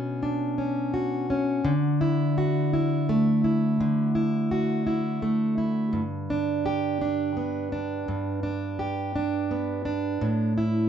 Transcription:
Already playing: B2 C#4 D4 F#4
0.23 D4
0.58 C#4
0.94 F#4
1.30 C#4
1.65 D3
2.01 E4
2.38 F#4
2.73 E4
3.09 A3
3.44 E4
3.80 D3
4.15 E4
4.51 F#4
4.87 E4
5.22 A3
5.58 E4
5.93 G2
6.30 D4
6.66 G4
7.01 D4
7.37 B3
7.72 D4
8.08 G2
8.43 D4
8.79 G4
9.16 D4
9.51 B3
9.85 D4
10.21 A2
10.58 E4

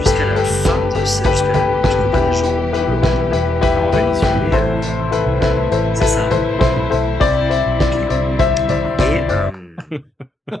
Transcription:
0.05 G1 D3 G3 A3 B3 G4 A4 B4, kick, crash
0.35 G4 A4 B4, closed hi-hat
0.50 F#1
0.64 G4 A4 B4, kick, snare, closed hi-hat
0.95 G1 G4 A4 B4, closed hi-hat
1.24 G4 A4 B4, kick, closed hi-hat
1.54 G4 A4 B4, closed hi-hat, floor tom
1.84 G1 G4 A4 B4, kick, snare, closed hi-hat
1.99 floor tom
2.13 E1 E3 G3 E4 G4 B4, kick, closed hi-hat
2.43 closed hi-hat
2.72 E4 G4 B4, closed hi-hat
2.88 B1
3.02 E4 G4 B4, kick, snare, closed hi-hat
3.32 E1 E4 G4 B4, closed hi-hat
3.61 E4 G4 B4, kick, closed hi-hat
3.92 E4 G4 B4, closed hi-hat, floor tom
4.22 G1 E4 G4 B4 G5, kick, snare, closed hi-hat
4.37 floor tom
4.51 A1 A2 C3 A3 E4 A4 C5 A5, kick, closed hi-hat
4.82 closed hi-hat
5.11 E4 A4 B4, closed hi-hat
5.26 C2
5.41 E4 A4 B4, kick, snare, closed hi-hat
5.71 A1 E4 A4 C5, closed hi-hat
6.00 E4 A4 B4, kick, closed hi-hat
6.30 E4 A4 C5, closed hi-hat, floor tom
6.59 B1 E4 A4 C5, kick, snare, closed hi-hat
6.76 floor tom
6.90 B1 E4 A4 C5, closed hi-hat
7.20 C2 D3 G3 C4 E4 C5 D5, kick, closed hi-hat
7.49 E4 C5 E5, closed hi-hat
7.66 B1
7.79 E4 C5 D5, kick, snare, closed hi-hat
8.09 C2 E4 C5 D5, closed hi-hat
8.39 E4 C5 E5, kick, closed hi-hat
8.69 E4 C5 D5, closed hi-hat, floor tom
8.98 C2 E4 C5 D5, kick, snare, closed hi-hat
9.14 floor tom
9.28 F#1 E4 C5 D5, closed hi-hat

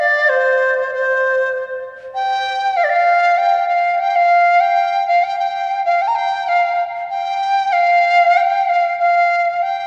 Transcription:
0.00 D5
0.29 C5
0.93 C5
2.15 G5
2.77 F5
2.84 D5
2.90 F5
3.38 G5
3.68 F5
4.00 G5
4.16 F5
4.60 G5
5.07 F5
5.24 G5
5.39 G5
5.85 F5
6.02 G5
6.08 A#5
6.15 G5
6.48 F5
7.10 G5
7.72 F5
8.37 G5
8.69 F5
8.99 F5
9.62 G5

